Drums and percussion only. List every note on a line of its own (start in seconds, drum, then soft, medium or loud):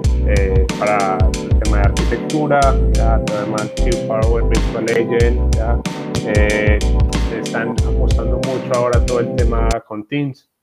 0.04 kick loud
0.04 closed hi-hat medium
0.36 kick loud
0.36 closed hi-hat medium
0.56 kick loud
0.69 cross-stick medium
0.69 snare loud
0.69 closed hi-hat loud
0.87 closed hi-hat medium
1.00 closed hi-hat medium
1.20 kick medium
1.34 closed hi-hat medium
1.51 kick medium
1.65 closed hi-hat medium
1.84 kick medium
1.97 cross-stick medium
1.97 snare loud
1.97 closed hi-hat medium
2.30 closed hi-hat medium
2.62 closed hi-hat medium
2.95 closed hi-hat medium
3.27 cross-stick medium
3.27 snare loud
3.27 closed hi-hat loud
3.58 closed hi-hat medium
3.77 closed hi-hat soft
3.92 closed hi-hat medium
4.22 kick loud
4.22 closed hi-hat medium
4.55 cross-stick medium
4.55 snare loud
4.55 closed hi-hat medium
4.88 closed hi-hat medium
5.20 kick loud
5.20 closed hi-hat loud
5.53 kick loud
5.53 closed hi-hat medium
5.85 cross-stick medium
5.85 snare loud
5.85 closed hi-hat loud
6.16 closed hi-hat medium
6.35 kick medium
6.35 closed hi-hat soft
6.50 closed hi-hat medium
6.67 kick medium
6.81 closed hi-hat medium
7.00 kick medium
7.13 cross-stick medium
7.13 snare loud
7.13 closed hi-hat medium
7.46 closed hi-hat medium
7.78 kick loud
7.78 closed hi-hat loud
8.11 kick loud
8.11 closed hi-hat medium
8.43 cross-stick medium
8.43 snare loud
8.43 closed hi-hat loud
8.74 closed hi-hat medium
8.93 kick loud
8.93 closed hi-hat soft
9.08 closed hi-hat medium
9.38 kick loud
9.38 closed hi-hat medium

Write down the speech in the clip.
eh, para el tema de arquitectura, ya tema Power Virtual Agent, ya eh, le están apostando mucho ahora todo el tema con Teams.